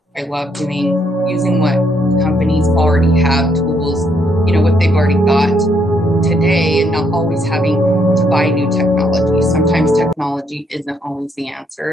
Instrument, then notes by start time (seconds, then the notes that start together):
ambient pad
0.04 B2 F#3 D4 C#5
1.73 E2 E3 B3 A4
3.42 F#2 F#3 A3 G#4
5.11 A2 E3 C#4
6.80 B2 F#3 D4 C#5
8.49 E2 E3 B3 A4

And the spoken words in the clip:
I love doing using what companies already have tools, you know, what they've already got today and not always having to buy new technology. Sometimes technology isn't always the answer.